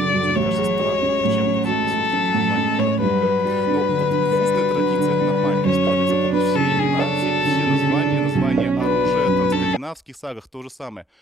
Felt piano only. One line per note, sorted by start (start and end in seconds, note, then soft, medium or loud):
0.00 0.31 B1 soft
0.00 0.13 F#2 soft
0.00 0.38 C#3 soft
0.00 0.38 C#4 soft
0.00 0.27 D4 soft
0.00 0.38 F#4 soft
0.00 0.39 B4 soft
0.13 0.36 F#2 soft
0.36 2.97 A1 soft
0.58 0.93 G#4 soft
0.80 1.15 F#4 soft
1.02 1.37 C#4 soft
1.24 1.59 A2 soft
1.46 1.81 C#4 soft
1.68 1.88 F#4 soft
1.90 2.25 F#4 soft
2.12 2.48 C#4 soft
2.34 2.70 A2 soft
2.57 2.92 C#4 soft
2.79 3.01 A2 soft
3.00 5.62 G2 medium
3.23 3.58 B4 soft
3.45 3.80 F#4 soft
3.67 4.02 D4 soft
3.89 4.24 D3 soft
4.10 4.46 D4 soft
4.33 4.68 B4 soft
4.54 4.90 F#4 soft
4.77 5.13 D4 soft
4.98 5.34 D3 soft
5.21 5.57 D4 soft
5.43 5.66 D3 soft
5.65 8.31 F#2 medium
5.87 6.23 C#5 medium
6.09 6.46 F#4 soft
6.33 6.69 D4 soft
6.55 6.91 C#3 medium
6.77 7.14 D4 soft
6.99 7.36 C#5 medium
7.22 7.58 F#4 soft
7.45 7.81 D3 soft
7.66 8.03 C#3 soft
7.89 8.26 D4 medium
8.12 8.35 C#3 soft
8.35 9.77 B1 medium
8.58 8.95 C#5 medium
8.81 9.18 F#4 soft
9.04 9.41 D4 soft
9.27 9.64 F#2 soft
9.50 9.77 D4 soft